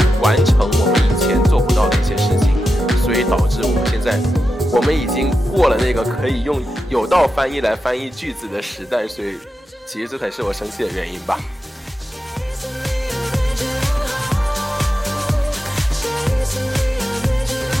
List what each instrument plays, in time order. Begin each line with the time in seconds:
Already playing: analog synth pad G#3 G#4 A#4 F#5, ambient pad G#4 A#4 F#5
0.00 synth arpeggio sound F#4, kick, snare, clap, high conga, low conga, shaker
0.13 synth arpeggio sound C#5, shaker
0.24 fm bass G#2, analog synth pad B3 F#4, ambient pad B3, synth arpeggio sound F#4, open hi-hat, shaker
0.37 fm bass F#2, synth arpeggio sound A#4, closed hi-hat, high conga, shaker
0.48 fm bass G#1, kick, shaker
0.61 closed hi-hat
0.72 fm bass D#2, open hi-hat, high conga, shaker
0.85 synth stab F#3 B3 A#4, shaker
0.96 fm bass G#1, synth arpeggio sound D#4, kick, snare, clap, shaker
1.10 synth arpeggio sound D#4, closed hi-hat, high conga, low conga
1.21 synth stab F#3 B3 A#4, open hi-hat, shaker
1.34 fm bass G#1, shaker
1.45 synth arpeggio sound F#4, kick, shaker
1.58 synth arpeggio sound B4, high conga, shaker
1.69 fm bass G#1, synth arpeggio sound F#4, kick, snare, open hi-hat, shaker
1.82 synth stab F#3 B3 C#5, synth arpeggio sound A#4, shaker
1.93 kick, snare, clap, high conga, shaker
2.06 snare, low conga, shaker
2.18 fm bass G#2, snare, open hi-hat, shaker
2.30 fm bass F#2, high conga, shaker
2.42 fm bass G#1, synth arpeggio sound D#4, kick, snare, shaker
2.55 synth arpeggio sound D#4, snare
2.66 fm bass D#2, kick, open hi-hat, high conga, shaker
2.79 synth stab F#3 B3 A#4, shaker
2.90 fm bass G#1, synth arpeggio sound F#4, kick, snare, clap, shaker
3.03 synth arpeggio sound B4, high conga, low conga
3.14 synth stab F#3 B3 A#4, synth arpeggio sound F#4, open hi-hat, shaker
3.27 fm bass G#1, synth arpeggio sound A#4, snare, shaker
3.38 kick, shaker
3.51 high conga, shaker
3.63 fm bass G#1, synth arpeggio sound D#5, open hi-hat, shaker
3.76 synth stab F#3 B3 C#5, synth arpeggio sound B4, snare, low conga, shaker
3.87 synth arpeggio sound F#4, kick, snare, clap, high conga, low conga, shaker
4.00 shaker
4.11 fm bass G#2, open hi-hat, shaker
4.24 fm bass F#2, closed hi-hat, high conga, shaker
4.35 fm bass A#1, analog synth pad B3 D4, synth arpeggio sound A#4, kick, shaker
4.49 synth arpeggio sound B4
4.59 fm bass F2, synth arpeggio sound F#4, ambient pad D5, high conga, shaker
4.72 synth stab F#3 B3 D4 G#4, synth arpeggio sound A#4, shaker
4.83 fm bass A#1, kick, clap, shaker
4.97 high conga, low conga
5.08 synth stab F#3 B3 D4 G#4, shaker
5.21 fm bass A#1, shaker
5.32 synth arpeggio sound F4, kick, shaker
5.45 synth arpeggio sound F4, high conga, shaker
5.56 fm bass A#1, kick, shaker
5.69 synth stab F#3 B3 D4 B4, shaker
5.80 synth arpeggio sound A#4, kick, clap, high conga, shaker
5.94 synth arpeggio sound B4, low conga, shaker
6.05 fm bass A#2, synth arpeggio sound F#4, shaker
6.18 fm bass G#2, synth arpeggio sound A#4, high conga, shaker
6.29 fm bass A#1, analog synth pad G#4, kick, shaker
6.53 fm bass F2, kick, high conga, shaker
6.66 synth stab F#3 B3 D4 G#4, shaker
6.77 fm bass A#1, synth arpeggio sound F4, kick, clap, shaker
6.90 synth arpeggio sound F4, high conga, low conga
7.01 synth stab F#3 B3 D4 G#4, shaker
7.15 fm bass A#1, shaker
7.26 synth arpeggio sound A#4, kick, shaker
7.39 synth arpeggio sound B4, high conga, shaker
7.50 fm bass A#1, synth arpeggio sound F#4, shaker
7.63 synth stab F#3 B3 D4 B4, synth arpeggio sound A#4, low conga, shaker
7.74 kick, clap, high conga, low conga, shaker
7.87 shaker
7.98 fm bass A#2, shaker
8.11 fm bass G#2, high conga, shaker
8.22 fm bass B1, analog synth pad B3 D#4 A#4 C#5, synth arpeggio sound D#4, kick, shaker
8.36 synth arpeggio sound D#4
8.46 fm bass F#2, high conga, shaker
8.60 synth stab D#3 C#4 A#4, shaker
8.71 fm bass B1, synth arpeggio sound B4, kick, clap, shaker
8.83 ambient pad A#4, synth arpeggio sound C#5, high conga, low conga
8.95 synth stab D#3 C#4 A#4, synth arpeggio sound F#4, shaker
9.08 fm bass B1, synth arpeggio sound B4, shaker
9.19 kick, shaker
9.33 ambient pad C#5, high conga, shaker
9.43 fm bass B1, kick, shaker
9.54 synth stab D#3 C#4 C#5, ambient pad D#5, shaker
9.67 synth arpeggio sound D#4, kick, clap, high conga, shaker
9.81 synth arpeggio sound D#4, low conga, shaker
9.92 fm bass B2, shaker
10.05 fm bass F#2, high conga, shaker
10.16 fm bass B1, synth arpeggio sound B4, kick, shaker
10.29 synth arpeggio sound C#5, shaker
10.40 fm bass F#2, synth arpeggio sound F#4, kick, clap, high conga, shaker
10.53 synth stab D#3 C#4 A#4, synth arpeggio sound B4, shaker
10.64 fm bass B1, kick, clap, shaker
10.77 high conga, low conga, shaker
10.88 synth stab D#3 C#4 A#4, shaker
11.02 fm bass B1, shaker
11.12 synth arpeggio sound D#4, kick, shaker
11.26 synth arpeggio sound D#4, high conga, shaker
11.37 fm bass B1, synth stab D#3 C#4 A#4, synth arpeggio sound F#5, shaker
11.50 synth stab D#3 C#4 A#4, low conga, shaker
11.61 synth arpeggio sound D#4, kick, clap, high conga, low conga, shaker
11.74 synth arpeggio sound D#4, shaker
11.86 fm bass B2, synth arpeggio sound D#4, shaker
11.99 fm bass F#2, synth arpeggio sound D#4, high conga, shaker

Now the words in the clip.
完成我们以前做不到的一些事情，所以导致我们现在我们已经过了那个可以用有道翻译来翻译句子的时代，所以其实这才是我生气的原因吧。